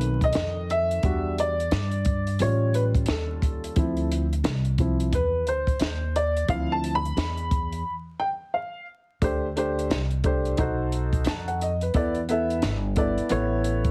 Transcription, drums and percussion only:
0.01 closed hi-hat
0.21 kick, closed hi-hat
0.33 snare, closed hi-hat
0.70 closed hi-hat
0.91 closed hi-hat
1.03 kick, closed hi-hat
1.38 closed hi-hat
1.60 closed hi-hat
1.71 snare, closed hi-hat
1.91 closed hi-hat
2.05 kick, closed hi-hat
2.27 closed hi-hat
2.39 closed hi-hat
2.74 closed hi-hat
2.95 kick, closed hi-hat
3.06 snare, closed hi-hat
3.42 kick, closed hi-hat
3.64 closed hi-hat
3.76 kick, closed hi-hat
3.97 closed hi-hat
4.12 closed hi-hat
4.33 closed hi-hat
4.44 snare, closed hi-hat
4.65 closed hi-hat
4.78 kick, closed hi-hat
5.00 closed hi-hat
5.13 kick, closed hi-hat
5.47 closed hi-hat
5.67 kick, closed hi-hat
5.79 snare, closed hi-hat
6.16 closed hi-hat
6.37 closed hi-hat
6.48 kick, closed hi-hat
6.84 closed hi-hat
7.05 closed hi-hat
7.17 snare, closed hi-hat
7.37 closed hi-hat
7.51 kick, closed hi-hat
7.72 closed hi-hat
9.22 kick, closed hi-hat
9.57 closed hi-hat
9.79 closed hi-hat
9.91 snare, closed hi-hat
10.11 closed hi-hat
10.24 kick, closed hi-hat
10.45 closed hi-hat
10.57 kick, closed hi-hat
10.92 closed hi-hat
11.13 kick, closed hi-hat
11.25 snare, closed hi-hat
11.48 closed hi-hat
11.61 closed hi-hat
11.81 closed hi-hat
11.94 kick, closed hi-hat
12.15 closed hi-hat
12.29 closed hi-hat
12.50 closed hi-hat
12.62 snare, closed hi-hat
12.96 kick, closed hi-hat
13.18 closed hi-hat
13.29 closed hi-hat
13.64 closed hi-hat
13.84 kick, closed hi-hat

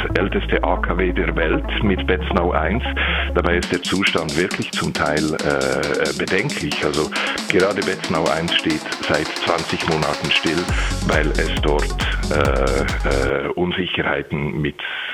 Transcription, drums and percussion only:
3.63 snare, closed hi-hat
3.74 closed hi-hat
3.85 open hi-hat
3.96 closed hi-hat
4.07 snare, closed hi-hat
4.18 closed hi-hat
4.29 open hi-hat
4.40 closed hi-hat
4.51 snare, closed hi-hat
4.62 closed hi-hat
4.73 open hi-hat
4.84 closed hi-hat
4.95 snare, closed hi-hat
5.06 closed hi-hat
5.17 open hi-hat
5.28 closed hi-hat
5.39 snare, closed hi-hat
5.50 closed hi-hat
5.61 open hi-hat
5.72 closed hi-hat
5.83 snare, closed hi-hat
5.94 closed hi-hat
6.05 open hi-hat
6.16 closed hi-hat
6.28 snare, closed hi-hat
6.39 closed hi-hat
6.50 open hi-hat
6.61 closed hi-hat
6.72 snare, closed hi-hat
6.83 closed hi-hat
6.94 open hi-hat
7.05 closed hi-hat
7.16 snare, closed hi-hat
7.27 closed hi-hat
7.38 snare, open hi-hat
7.49 closed hi-hat
7.60 snare, closed hi-hat
7.71 closed hi-hat
7.82 snare, open hi-hat
7.93 closed hi-hat
8.04 snare, closed hi-hat
8.15 closed hi-hat
8.26 snare, open hi-hat
8.37 closed hi-hat
8.48 snare, closed hi-hat
8.59 closed hi-hat
8.70 snare, open hi-hat
8.81 closed hi-hat
8.92 snare, closed hi-hat
9.03 snare, closed hi-hat
9.14 snare, open hi-hat
9.25 snare, closed hi-hat
9.36 snare, closed hi-hat
9.47 snare, closed hi-hat
9.58 snare, open hi-hat
9.69 snare, closed hi-hat
9.80 snare, closed hi-hat
9.91 snare, closed hi-hat
10.02 snare, open hi-hat
10.13 snare, closed hi-hat
10.24 snare, closed hi-hat
10.35 snare, closed hi-hat
10.46 snare, open hi-hat
10.57 snare, closed hi-hat
10.68 kick, closed hi-hat, crash
10.80 closed hi-hat
10.91 open hi-hat
11.02 closed hi-hat
11.13 kick, clap, closed hi-hat
11.24 closed hi-hat
11.35 open hi-hat
11.46 closed hi-hat
11.57 kick, closed hi-hat
11.68 closed hi-hat
11.79 open hi-hat
11.90 closed hi-hat
12.01 kick, clap, closed hi-hat
12.12 closed hi-hat
12.23 open hi-hat
12.34 closed hi-hat
12.45 kick, closed hi-hat
12.56 closed hi-hat
12.67 open hi-hat
12.78 closed hi-hat
12.89 kick, clap, closed hi-hat
13.00 closed hi-hat
13.11 open hi-hat
13.22 closed hi-hat

